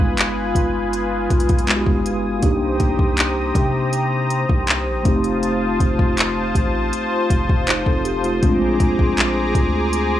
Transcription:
Already playing: 808-style bass G1, tine electric piano G#3 B3 D#4 F4, analog synth pad F4 B4 G#5 D#6
0.18 clap, closed hi-hat
0.55 808-style bass G1, kick, closed hi-hat
0.93 closed hi-hat
1.30 808-style bass B1, kick, closed hi-hat
1.40 closed hi-hat
1.49 kick, closed hi-hat
1.59 closed hi-hat
1.67 tine electric piano G#3 B3 D#4 F#4, clap, closed hi-hat
1.76 tine electric piano G4
1.86 808-style bass G1, kick
2.06 closed hi-hat
2.40 808-style bass C2, tine electric piano A#3 D4 D#4, analog synth pad G4 C5 A#5, kick, closed hi-hat
2.46 tine electric piano G4
2.80 808-style bass C2, kick, closed hi-hat
2.99 kick
3.17 clap, closed hi-hat
3.55 808-style bass C3, kick, closed hi-hat
3.93 closed hi-hat
4.30 closed hi-hat
4.49 808-style bass C2, kick
4.67 clap, closed hi-hat
4.87 808-style bass A#1
5.03 808-style bass F1, tine electric piano A3 C4 D#4, analog synth pad F4 A5, kick, closed hi-hat
5.08 tine electric piano G4
5.24 closed hi-hat
5.43 closed hi-hat
5.80 808-style bass F1, kick, closed hi-hat
5.99 kick
6.18 clap, closed hi-hat
6.55 808-style bass A1, kick, closed hi-hat
6.93 closed hi-hat
7.30 808-style bass F1, kick, closed hi-hat
7.49 kick
7.67 tine electric piano D#4 C5, clap, closed hi-hat
7.86 808-style bass F1, tine electric piano C4 A4, kick
8.05 tine electric piano G4, closed hi-hat
8.24 tine electric piano A3 F4, closed hi-hat
8.40 808-style bass A#1, tine electric piano G#3 C4 D4, analog synth pad G#4 A#5 D6, kick, closed hi-hat
8.46 tine electric piano F4
8.80 808-style bass A#1, kick, closed hi-hat
8.99 808-style bass A#1, kick
9.18 clap, closed hi-hat
9.55 808-style bass D2, kick, closed hi-hat
9.93 closed hi-hat

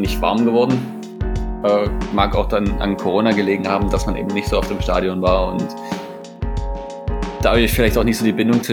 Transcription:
0.04 harp F3 A3 C4 D#4 F#4, kick, closed hi-hat
0.37 harp F3 A3 C4 D#4 F#4, closed hi-hat
0.70 snare, clap, closed hi-hat
1.03 closed hi-hat
1.20 harp F3 A3 C4 D#4 F#4, kick
1.36 kick, closed hi-hat
1.69 closed hi-hat
1.85 harp F3 A3 C4 D#4 F#4, kick
2.01 snare, clap, closed hi-hat
2.19 kick
2.33 kick, closed hi-hat
2.66 harp F3 A#3 C4 C#4 G#4, kick, closed hi-hat
2.99 harp F3 A#3 C4 C#4 G#4, closed hi-hat
3.32 snare, clap, closed hi-hat
3.64 harp F3 A#3 C4 C#4 G#4, snare, closed hi-hat
3.82 kick
3.97 kick, closed hi-hat
4.28 harp F3 A#3 C4 C#4 G#4, closed hi-hat
4.47 kick
4.62 snare, clap, closed hi-hat
4.80 kick
4.94 closed hi-hat
5.26 harp F3 A#3 C4 C#4 G#4, kick, closed hi-hat
5.58 harp F3 A#3 C4 C#4 G#4, closed hi-hat
5.77 closed hi-hat
5.92 snare, clap, closed hi-hat
6.24 closed hi-hat
6.41 harp F3 A#3 C4 C#4 G#4, kick
6.57 kick, closed hi-hat
6.75 snare
6.90 closed hi-hat
7.08 harp F3 A#3 C4 C#4 G#4, kick
7.22 snare, clap, closed hi-hat
7.40 kick
7.54 kick, open hi-hat
7.73 kick
7.87 harp F3 A3 C4 D#4 F#4, kick, closed hi-hat
8.18 harp F3 A3 C4 D#4 F#4, closed hi-hat
8.53 snare, clap, closed hi-hat

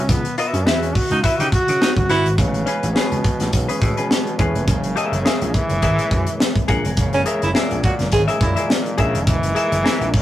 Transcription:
Already playing: trombone C#4
0.09 slap bass C#2, trombone B3, kick, closed hi-hat
0.25 closed hi-hat
0.38 trombone B3, clean electric guitar F#4 B4 E5, closed hi-hat
0.53 slap bass F#2, trombone C#4, closed hi-hat
0.66 slap bass E2, trombone E4, clean electric guitar F#4 B4 E5, snare
0.82 trombone C#4, closed hi-hat
0.94 trombone F#4, kick, open hi-hat
1.11 slap bass C#2, baritone saxophone D#4, closed hi-hat
1.24 trombone E4, clean electric guitar F#4 B4 E5, kick, closed hi-hat
1.39 slap bass C#3, baritone saxophone D#4, trombone G4, closed hi-hat
1.52 trombone F#4, kick, closed hi-hat
1.68 slap bass C#3, closed hi-hat
1.81 baritone saxophone D#4, snare
1.97 slap bass F#1, trombone F#4, kick, closed hi-hat
2.09 slap bass G1, baritone saxophone E4, clean electric guitar F#4 B4 F#5, snare, closed hi-hat
2.26 slap bass G#1, closed hi-hat
2.38 slap bass A1, trombone C#3, tonewheel organ E3 G#3 B3 C#4, kick, closed hi-hat
2.54 closed hi-hat
2.66 clean electric guitar C#4 G#4 B4, closed hi-hat
2.83 slap bass A1, closed hi-hat
2.95 trombone B2, clean electric guitar C#4 G#4 B4, snare
3.11 slap bass C#2, closed hi-hat
3.24 kick, closed hi-hat
3.40 slap bass A1, snare, closed hi-hat
3.52 slap bass B1, trombone C#3, kick, closed hi-hat
3.69 clean electric guitar C#4 G#4 B4, closed hi-hat
3.81 slap bass A2, trombone B2, kick, closed hi-hat
3.97 clean electric guitar C#4 G#4 B4, closed hi-hat
4.11 snare
4.27 closed hi-hat
4.39 slap bass E2, trombone A2, clean electric guitar C#4 G#4 B4, kick, closed hi-hat
4.55 slap bass F1, closed hi-hat
4.67 slap bass F#1, trombone C#3, tonewheel organ G#3 A#3, kick, closed hi-hat
4.83 closed hi-hat
4.96 clean electric guitar G#4 A#4 E5, closed hi-hat
5.12 slap bass F#1, closed hi-hat
5.25 clean electric guitar G#4 A#4 E5, snare
5.41 slap bass A#1, closed hi-hat
5.53 trombone E3, kick, closed hi-hat
5.69 slap bass F#1, closed hi-hat
5.82 slap bass G#1, clean electric guitar G#4 A#4 E5, kick, closed hi-hat
5.99 closed hi-hat
6.11 slap bass F#2, kick, closed hi-hat
6.27 closed hi-hat
6.40 snare
6.56 kick, closed hi-hat
6.68 slap bass A#1, clean electric guitar G#4 A#4 F#5, kick, closed hi-hat
6.85 slap bass F1, closed hi-hat
6.97 slap bass F#1, trombone C#3, kick, closed hi-hat
7.13 baritone saxophone C#4, closed hi-hat
7.26 clean electric guitar G#4 A#4 E5, closed hi-hat
7.42 slap bass F#1, baritone saxophone E4, closed hi-hat
7.55 trombone A#2, clean electric guitar G#4 A#4 E5, snare
7.71 slap bass A#1, closed hi-hat
7.83 trombone A#2, baritone saxophone F#4, kick, closed hi-hat
7.99 slap bass F#1, snare, closed hi-hat
8.12 slap bass G#1, trombone C#3, tonewheel organ D#4, baritone saxophone G#4, kick, closed hi-hat
8.28 clean electric guitar G#4 A#4 E5, closed hi-hat
8.41 slap bass F#2, trombone A#2, baritone saxophone E4, kick, closed hi-hat
8.56 clean electric guitar G#4 A#4 E5, closed hi-hat
8.70 snare
8.86 closed hi-hat
8.98 slap bass A#1, trombone C#3, clean electric guitar G#4 A#4 E5, kick, closed hi-hat
9.15 slap bass F1, closed hi-hat
9.26 slap bass F#1, trombone E3, kick, closed hi-hat
9.43 closed hi-hat
9.55 clean electric guitar G#4 A#4 E5, closed hi-hat
9.72 slap bass F#1, closed hi-hat
9.84 clean electric guitar G#4 A#4 E5, snare
10.01 slap bass A#1, closed hi-hat
10.13 trombone C#3, kick, open hi-hat

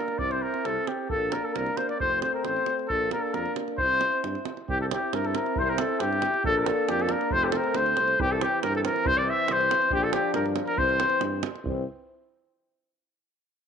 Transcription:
Already playing: euphonium A#3, trombone D4, trumpet A#4
0.08 davul high
0.19 tuba C2, euphonium C4, trombone E4, trumpet D5, flugelhorn D5, davul low
0.30 flugelhorn C5, trumpet C5, davul high
0.42 trumpet A#4, flugelhorn A#4
0.54 davul high
0.64 tuba C2, flugelhorn A4, trumpet A4, davul high
0.87 flugelhorn G4, trumpet G4, davul high
1.08 tuba A#1, euphonium A#3, trombone D4, flugelhorn A4, trumpet A4, davul low
1.31 flugelhorn A#4, trumpet A#4, davul high
1.43 flugelhorn A4, trumpet A4
1.53 tuba C2, flugelhorn A#4, trumpet A#4, davul high
1.66 davul high
1.77 trumpet C5, flugelhorn C5, davul high
1.89 flugelhorn D5, trumpet D5, davul high
1.99 tuba F1, euphonium A3, trombone C4, flugelhorn C5, trumpet C5, davul low
2.22 trumpet C5, flugelhorn C5, davul high
2.34 flugelhorn A#4, trumpet A#4
2.45 tuba A1, trumpet C5, flugelhorn C5, davul high
2.57 davul high
2.66 davul high
2.79 davul high
2.88 tuba A#1, euphonium A#3, trombone D4, trumpet A4, flugelhorn A4, davul low
3.11 flugelhorn A#4, trumpet A#4, davul high
3.22 trumpet A4, flugelhorn A4
3.33 tuba F2, trumpet A#4, flugelhorn A#4, davul high
3.46 davul high
3.56 davul high
3.68 davul high
3.78 tuba C2, euphonium C4, trombone E4, trumpet C5, flugelhorn C5, davul low
4.01 davul high
4.12 davul high
4.24 tuba G2, davul high
4.35 davul high
4.45 davul high
4.57 davul high
4.68 tuba C2, euphonium C4, trombone E4, trumpet G4, flugelhorn G4, davul low
4.81 trumpet A4, flugelhorn A4
4.91 flugelhorn G4, trumpet G4, davul high
5.13 tuba G2, trumpet A#4, flugelhorn A#4, davul high
5.25 flugelhorn A4, trumpet A4, davul high
5.35 trumpet A#4, flugelhorn A#4, davul high
5.46 davul high
5.56 tuba C2, trumpet C5, davul low
5.60 flugelhorn A#4 C5, trumpet C5
5.66 trumpet A#4, flugelhorn C5
5.71 flugelhorn A#4
5.78 trumpet A4, flugelhorn A4, davul high
6.00 tuba G2, trumpet G4, flugelhorn G4, davul high
6.13 davul high
6.22 davul high
6.34 davul high
6.44 tuba A#1, euphonium A#3, trombone D4, trumpet A4, flugelhorn A4, davul low
6.56 trumpet A4 A#4, flugelhorn A4 A#4
6.61 trumpet A#4, flugelhorn A#4
6.66 trumpet A4, flugelhorn A4, davul high
6.89 tuba F2, trumpet G4, flugelhorn G4, davul high
7.00 trumpet A4, flugelhorn A4, davul high
7.09 trumpet A#4, davul high
7.13 flugelhorn A#4
7.21 davul high
7.31 tuba F1, euphonium A3, trombone C4, trumpet C5, davul low
7.35 flugelhorn C5
7.43 trumpet G4 A4, flugelhorn A4
7.48 flugelhorn G4 A4, trumpet A4
7.52 davul high
7.56 trumpet A#4, flugelhorn A#4
7.64 davul high
7.75 tuba D2, trumpet C5, davul high
7.79 flugelhorn C5
7.86 davul high
7.97 tuba C2, davul high
8.08 davul high
8.19 tuba C2, euphonium E3, trombone C4, flugelhorn G4, trumpet G4, davul low
8.31 flugelhorn A4, trumpet A4
8.41 flugelhorn G4, trumpet G4, davul high
8.62 tuba G2, trumpet A#4, flugelhorn A#4, davul high
8.74 flugelhorn A4, trumpet A4, davul high
8.84 flugelhorn A#4, trumpet A#4, davul high
8.96 davul high
9.04 tuba C2, flugelhorn C5, trumpet C5, davul low
9.17 flugelhorn D5, trumpet D5
9.28 flugelhorn E5, trumpet E5
9.48 tuba C2, flugelhorn C5, davul high
9.52 trumpet C5
9.61 davul high
9.71 davul high
9.82 davul high
9.90 tuba A#1, euphonium F3, trombone D4, flugelhorn G4, trumpet G4, davul low
10.03 flugelhorn A4, trumpet A4
10.13 trumpet G4, flugelhorn G4, davul high
10.34 tuba G2, trumpet A#4, flugelhorn A#4, davul high
10.46 davul high
10.56 davul high
10.67 trumpet A#4, flugelhorn A#4, davul high
10.78 tuba C2, euphonium E3, trombone C4, flugelhorn C5, trumpet C5, davul low
10.89 davul high
11.00 davul high
11.10 davul high
11.21 tuba G2, davul high
11.43 davul high
11.55 davul high
11.64 tuba C2, euphonium E3, trombone C4, davul low

